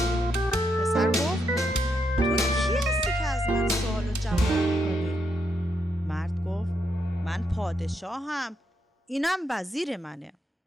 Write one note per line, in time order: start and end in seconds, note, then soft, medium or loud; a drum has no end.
0.00 0.49 A#1 medium
0.00 0.30 F4 medium
0.34 0.50 G4 medium
0.34 ride soft
0.52 1.72 F2 medium
0.52 0.55 G4 medium
0.52 1.10 A4 loud
0.52 kick soft
0.52 ride medium
0.95 1.12 A#3 medium
0.95 1.13 D4 medium
0.95 1.13 A4 medium
0.95 1.13 C5 medium
1.14 snare medium
1.14 hi-hat pedal medium
1.14 ride medium
1.48 1.57 B4 medium
1.56 2.21 C5 medium
1.56 snare soft
1.75 2.99 C2 medium
1.75 kick soft
1.75 ride medium
2.18 2.37 A#3 medium
2.18 2.37 F4 medium
2.18 2.37 G4 medium
2.18 kick soft
2.22 2.80 D5 medium
2.38 snare medium
2.38 hi-hat pedal medium
2.38 ride medium
2.82 ride soft
2.86 3.06 D#5 medium
3.03 4.35 G1 medium
3.03 3.67 F5 medium
3.03 kick soft
3.03 ride soft
3.48 3.68 A#3 medium
3.48 3.68 F4 medium
3.48 3.69 G4 medium
3.70 snare medium
3.70 hi-hat pedal medium
3.70 ride medium
4.15 ride soft
4.31 8.65 F3 medium
4.37 7.93 F2 medium
4.37 kick medium
4.37 crash medium
4.41 8.70 A3 medium
4.49 8.74 D#4 medium
4.57 8.77 G4 medium
4.85 cymbal swell soft